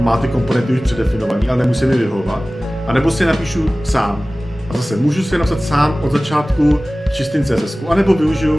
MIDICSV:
0, 0, Header, 1, 6, 480
1, 0, Start_track
1, 0, Key_signature, 3, "minor"
1, 0, Tempo, 705882
1, 1776, Time_signature, 4, 2, 24, 8
1, 5831, End_track
2, 0, Start_track
2, 0, Title_t, "Soft synth lead"
2, 0, Program_c, 0, 80
2, 119, Note_on_c, 0, 68, 93
2, 356, Note_on_c, 0, 69, 106
2, 366, Note_off_c, 0, 68, 0
2, 586, Note_off_c, 0, 69, 0
2, 590, Note_on_c, 0, 71, 104
2, 807, Note_off_c, 0, 71, 0
2, 830, Note_on_c, 0, 73, 120
2, 925, Note_off_c, 0, 73, 0
2, 1069, Note_on_c, 0, 73, 86
2, 1315, Note_on_c, 0, 71, 86
2, 1325, Note_off_c, 0, 73, 0
2, 1798, Note_on_c, 0, 69, 100
2, 1809, Note_off_c, 0, 71, 0
2, 2279, Note_on_c, 0, 68, 86
2, 2289, Note_off_c, 0, 69, 0
2, 3228, Note_off_c, 0, 68, 0
2, 3955, Note_on_c, 0, 68, 92
2, 4189, Note_on_c, 0, 69, 96
2, 4199, Note_off_c, 0, 68, 0
2, 4387, Note_off_c, 0, 69, 0
2, 4401, Note_on_c, 0, 73, 76
2, 4438, Note_on_c, 0, 71, 111
2, 4448, Note_off_c, 0, 73, 0
2, 4672, Note_on_c, 0, 73, 127
2, 4682, Note_off_c, 0, 71, 0
2, 5144, Note_off_c, 0, 73, 0
2, 5156, Note_on_c, 0, 71, 92
2, 5370, Note_off_c, 0, 71, 0
2, 5400, Note_on_c, 0, 71, 100
2, 5612, Note_off_c, 0, 71, 0
2, 5640, Note_on_c, 0, 69, 99
2, 5831, Note_off_c, 0, 69, 0
2, 5831, End_track
3, 0, Start_track
3, 0, Title_t, "Tine electric piano"
3, 0, Program_c, 1, 4
3, 0, Note_on_c, 1, 45, 85
3, 0, Note_on_c, 1, 52, 73
3, 0, Note_on_c, 1, 66, 84
3, 0, Note_on_c, 1, 73, 111
3, 3, Control_c, 1, 64, 127
3, 580, Note_off_c, 1, 45, 0
3, 586, Note_off_c, 1, 52, 0
3, 592, Note_off_c, 1, 66, 0
3, 620, Note_off_c, 1, 73, 0
3, 1271, Note_on_c, 1, 45, 74
3, 1284, Note_on_c, 1, 52, 60
3, 1296, Note_on_c, 1, 66, 65
3, 1308, Note_on_c, 1, 68, 87
3, 1676, Note_off_c, 1, 45, 0
3, 1683, Note_off_c, 1, 52, 0
3, 1689, Note_off_c, 1, 66, 0
3, 1695, Note_off_c, 1, 68, 0
3, 1760, Note_on_c, 1, 45, 75
3, 1772, Note_on_c, 1, 52, 68
3, 1784, Note_on_c, 1, 80, 67
3, 1786, Control_c, 1, 64, 0
3, 1796, Note_on_c, 1, 73, 84
3, 1910, Control_c, 1, 64, 127
3, 2499, Note_off_c, 1, 45, 0
3, 2505, Note_off_c, 1, 52, 0
3, 2511, Note_off_c, 1, 80, 0
3, 2517, Note_off_c, 1, 73, 0
3, 3192, Note_on_c, 1, 45, 88
3, 3204, Note_on_c, 1, 52, 85
3, 3218, Note_on_c, 1, 68, 77
3, 3230, Note_on_c, 1, 71, 86
3, 3597, Note_off_c, 1, 45, 0
3, 3603, Note_off_c, 1, 52, 0
3, 3610, Note_off_c, 1, 68, 0
3, 3616, Note_off_c, 1, 71, 0
3, 3688, Note_on_c, 1, 45, 92
3, 3700, Note_on_c, 1, 52, 75
3, 3704, Control_c, 1, 64, 0
3, 3711, Note_on_c, 1, 66, 70
3, 3722, Note_on_c, 1, 73, 97
3, 3820, Control_c, 1, 64, 127
3, 4423, Note_off_c, 1, 45, 0
3, 4429, Note_off_c, 1, 52, 0
3, 4435, Note_off_c, 1, 66, 0
3, 4440, Note_off_c, 1, 73, 0
3, 5122, Note_on_c, 1, 45, 76
3, 5134, Note_on_c, 1, 52, 74
3, 5147, Note_on_c, 1, 66, 63
3, 5159, Note_on_c, 1, 68, 79
3, 5522, Note_off_c, 1, 45, 0
3, 5528, Note_off_c, 1, 52, 0
3, 5534, Note_off_c, 1, 66, 0
3, 5540, Note_off_c, 1, 68, 0
3, 5597, Note_on_c, 1, 45, 69
3, 5609, Note_on_c, 1, 52, 63
3, 5622, Note_on_c, 1, 80, 68
3, 5625, Control_c, 1, 64, 0
3, 5635, Note_on_c, 1, 72, 58
3, 5677, Note_on_c, 1, 73, 87
3, 5681, Note_off_c, 1, 72, 0
3, 5735, Control_c, 1, 64, 127
3, 5831, Note_off_c, 1, 45, 0
3, 5831, Note_off_c, 1, 52, 0
3, 5831, Note_off_c, 1, 73, 0
3, 5831, Note_off_c, 1, 80, 0
3, 5831, End_track
4, 0, Start_track
4, 0, Title_t, "String section"
4, 0, Program_c, 2, 48
4, 0, Note_on_c, 2, 49, 69
4, 0, Note_on_c, 2, 54, 59
4, 0, Note_on_c, 2, 57, 71
4, 1750, Note_off_c, 2, 54, 0
4, 1760, Note_off_c, 2, 49, 0
4, 1784, Note_on_c, 2, 52, 63
4, 1785, Note_on_c, 2, 54, 64
4, 3672, Note_off_c, 2, 57, 0
4, 3681, Note_off_c, 2, 52, 0
4, 3681, Note_off_c, 2, 54, 0
4, 5831, End_track
5, 0, Start_track
5, 0, Title_t, "Fingered electric bass"
5, 0, Program_c, 3, 33
5, 0, Note_on_c, 3, 33, 94
5, 311, Note_off_c, 3, 33, 0
5, 581, Note_on_c, 3, 35, 87
5, 797, Note_off_c, 3, 35, 0
5, 1207, Note_on_c, 3, 37, 100
5, 1289, Note_off_c, 3, 37, 0
5, 1537, Note_on_c, 3, 32, 87
5, 1672, Note_off_c, 3, 32, 0
5, 1776, Note_on_c, 3, 33, 90
5, 1994, Note_off_c, 3, 33, 0
5, 2019, Note_on_c, 3, 33, 80
5, 2470, Note_off_c, 3, 33, 0
5, 2500, Note_on_c, 3, 33, 80
5, 3191, Note_off_c, 3, 33, 0
5, 3610, Note_on_c, 3, 32, 89
5, 3691, Note_off_c, 3, 32, 0
5, 3697, Note_on_c, 3, 33, 99
5, 4149, Note_off_c, 3, 33, 0
5, 4421, Note_on_c, 3, 35, 84
5, 4637, Note_off_c, 3, 35, 0
5, 5051, Note_on_c, 3, 37, 89
5, 5131, Note_off_c, 3, 37, 0
5, 5379, Note_on_c, 3, 32, 92
5, 5513, Note_off_c, 3, 32, 0
5, 5622, Note_on_c, 3, 33, 89
5, 5831, Note_off_c, 3, 33, 0
5, 5831, End_track
6, 0, Start_track
6, 0, Title_t, "Drums"
6, 101, Note_on_c, 9, 42, 61
6, 169, Note_off_c, 9, 42, 0
6, 257, Note_on_c, 9, 42, 48
6, 324, Note_off_c, 9, 42, 0
6, 324, Note_on_c, 9, 42, 69
6, 347, Note_on_c, 9, 38, 107
6, 392, Note_off_c, 9, 42, 0
6, 415, Note_off_c, 9, 38, 0
6, 488, Note_on_c, 9, 42, 34
6, 556, Note_off_c, 9, 42, 0
6, 580, Note_on_c, 9, 36, 72
6, 587, Note_on_c, 9, 42, 66
6, 648, Note_off_c, 9, 36, 0
6, 655, Note_off_c, 9, 42, 0
6, 724, Note_on_c, 9, 36, 95
6, 729, Note_on_c, 9, 42, 50
6, 792, Note_off_c, 9, 36, 0
6, 797, Note_off_c, 9, 42, 0
6, 814, Note_on_c, 9, 42, 85
6, 882, Note_off_c, 9, 42, 0
6, 964, Note_on_c, 9, 36, 97
6, 1032, Note_off_c, 9, 36, 0
6, 1071, Note_on_c, 9, 42, 59
6, 1139, Note_off_c, 9, 42, 0
6, 1201, Note_on_c, 9, 42, 55
6, 1269, Note_off_c, 9, 42, 0
6, 1290, Note_on_c, 9, 42, 74
6, 1308, Note_on_c, 9, 38, 119
6, 1358, Note_off_c, 9, 42, 0
6, 1376, Note_off_c, 9, 38, 0
6, 1532, Note_on_c, 9, 42, 58
6, 1548, Note_on_c, 9, 38, 35
6, 1600, Note_off_c, 9, 42, 0
6, 1616, Note_off_c, 9, 38, 0
6, 1669, Note_on_c, 9, 42, 47
6, 1737, Note_off_c, 9, 42, 0
6, 1779, Note_on_c, 9, 42, 75
6, 1847, Note_off_c, 9, 42, 0
6, 2018, Note_on_c, 9, 42, 60
6, 2086, Note_off_c, 9, 42, 0
6, 2172, Note_on_c, 9, 42, 48
6, 2240, Note_off_c, 9, 42, 0
6, 2241, Note_on_c, 9, 42, 67
6, 2264, Note_on_c, 9, 38, 100
6, 2309, Note_off_c, 9, 42, 0
6, 2332, Note_off_c, 9, 38, 0
6, 2405, Note_on_c, 9, 42, 33
6, 2473, Note_off_c, 9, 42, 0
6, 2498, Note_on_c, 9, 36, 82
6, 2505, Note_on_c, 9, 42, 64
6, 2566, Note_off_c, 9, 36, 0
6, 2573, Note_off_c, 9, 42, 0
6, 2643, Note_on_c, 9, 36, 88
6, 2647, Note_on_c, 9, 42, 51
6, 2711, Note_off_c, 9, 36, 0
6, 2715, Note_off_c, 9, 42, 0
6, 2734, Note_on_c, 9, 42, 78
6, 2802, Note_off_c, 9, 42, 0
6, 2991, Note_on_c, 9, 42, 54
6, 3059, Note_off_c, 9, 42, 0
6, 3119, Note_on_c, 9, 42, 55
6, 3187, Note_off_c, 9, 42, 0
6, 3210, Note_on_c, 9, 42, 75
6, 3228, Note_on_c, 9, 38, 120
6, 3278, Note_off_c, 9, 42, 0
6, 3296, Note_off_c, 9, 38, 0
6, 3450, Note_on_c, 9, 42, 57
6, 3518, Note_off_c, 9, 42, 0
6, 3590, Note_on_c, 9, 42, 40
6, 3658, Note_off_c, 9, 42, 0
6, 3696, Note_on_c, 9, 36, 106
6, 3698, Note_on_c, 9, 42, 77
6, 3764, Note_off_c, 9, 36, 0
6, 3766, Note_off_c, 9, 42, 0
6, 3854, Note_on_c, 9, 42, 34
6, 3922, Note_off_c, 9, 42, 0
6, 3939, Note_on_c, 9, 42, 57
6, 4007, Note_off_c, 9, 42, 0
6, 4093, Note_on_c, 9, 42, 49
6, 4160, Note_off_c, 9, 42, 0
6, 4160, Note_on_c, 9, 42, 70
6, 4183, Note_on_c, 9, 38, 102
6, 4228, Note_off_c, 9, 42, 0
6, 4251, Note_off_c, 9, 38, 0
6, 4324, Note_on_c, 9, 42, 35
6, 4392, Note_off_c, 9, 42, 0
6, 4420, Note_on_c, 9, 36, 78
6, 4426, Note_on_c, 9, 42, 65
6, 4488, Note_off_c, 9, 36, 0
6, 4494, Note_off_c, 9, 42, 0
6, 4565, Note_on_c, 9, 36, 88
6, 4568, Note_on_c, 9, 42, 44
6, 4633, Note_off_c, 9, 36, 0
6, 4636, Note_off_c, 9, 42, 0
6, 4656, Note_on_c, 9, 42, 83
6, 4724, Note_off_c, 9, 42, 0
6, 4804, Note_on_c, 9, 36, 107
6, 4872, Note_off_c, 9, 36, 0
6, 4915, Note_on_c, 9, 42, 59
6, 4983, Note_off_c, 9, 42, 0
6, 5043, Note_on_c, 9, 42, 52
6, 5111, Note_off_c, 9, 42, 0
6, 5135, Note_on_c, 9, 42, 76
6, 5153, Note_on_c, 9, 38, 116
6, 5203, Note_off_c, 9, 42, 0
6, 5221, Note_off_c, 9, 38, 0
6, 5376, Note_on_c, 9, 42, 60
6, 5444, Note_off_c, 9, 42, 0
6, 5515, Note_on_c, 9, 42, 43
6, 5583, Note_off_c, 9, 42, 0
6, 5623, Note_on_c, 9, 42, 85
6, 5691, Note_off_c, 9, 42, 0
6, 5831, End_track
0, 0, End_of_file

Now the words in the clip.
má ty komponenty už předefinované, ale nemusí mi vyhovovat. A nebo si napíšu sám. A zase můžu si napsat sám od začátku čistým CSS, anebo využiju